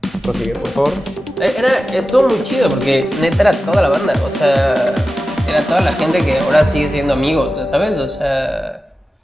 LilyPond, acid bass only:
\new Staff \with { instrumentName = "Acid bass" } { \clef bass \time 4/4 \key g \minor \tempo 4 = 146 g16 g16 g16 g16 g16 g'16 g16 bes16 g16 g16 g16 g'16 d'16 g'16 g16 bes16 | g16 g16 g16 g16 g16 g'16 g16 bes16 g16 g16 g16 g'16 d'16 g'16 g16 bes16 | g16 g16 g16 g16 g16 g'16 g16 bes16 g16 g16 g16 g'16 d'16 g'16 g16 bes16 | g16 g16 g16 g16 g16 g'16 g16 bes16 g16 g16 aes16 g16 bes16 g16 g'16 g16 |
g8 r2. r8 | }